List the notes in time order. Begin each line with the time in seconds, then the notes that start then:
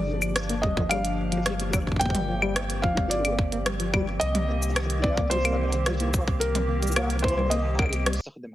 Already playing: G1 F3 A#3 D4 G4 D5
0.22 cabasa, claves
0.36 cross-stick, closed hi-hat
0.49 A#3, closed hi-hat
0.62 G3 D#5, kick
0.77 F3, kick
0.89 G3 F5, closed hi-hat, claves
1.05 closed hi-hat
1.32 F3, closed hi-hat
1.46 G3, cross-stick, closed hi-hat
1.60 closed hi-hat
1.73 kick, cabasa, claves
1.87 kick
1.92 kick
1.96 G5, kick
2.01 A#3 C4, kick, closed hi-hat
2.06 kick
2.10 kick
2.15 G3, closed hi-hat, mid tom
2.29 F3
2.42 G3, claves
2.56 cross-stick, closed hi-hat
2.70 closed hi-hat
2.82 F3 F5, kick
2.97 G3, kick
3.10 D5, closed hi-hat
3.25 closed hi-hat, claves
3.39 kick
3.52 A#3, closed hi-hat
3.66 G3, cross-stick, closed hi-hat
3.80 F3, closed hi-hat
3.94 G3, kick, claves
4.20 C2 D#3 D#5, closed hi-hat
4.35 G3, closed hi-hat, mid tom
4.49 A#3
4.62 cabasa
4.76 cross-stick, closed hi-hat, claves
4.90 closed hi-hat
5.02 C4 D5, kick
5.17 A#3, kick
5.30 G3 C5, closed hi-hat
5.45 A#3, closed hi-hat, claves
5.72 closed hi-hat
5.86 G3, cross-stick, closed hi-hat
6.00 A#3, closed hi-hat
6.14 kick, cabasa
6.28 kick
6.40 A#4, closed hi-hat
6.55 C4, closed hi-hat, mid tom
6.69 A#3
6.83 G3, closed hi-hat, cabasa
6.87 cabasa
6.92 cabasa
6.96 A#3, cross-stick, closed hi-hat, claves
7.10 closed hi-hat
7.19 C5, closed hi-hat
7.24 kick
7.28 closed hi-hat
7.38 G3
7.50 A#3 D#5, closed hi-hat
7.79 A#4, kick, claves
7.82 claves
7.86 claves
7.89 closed hi-hat, claves
7.93 claves
7.96 claves
8.00 claves
8.03 G3, cross-stick, closed hi-hat, claves
8.13 closed hi-hat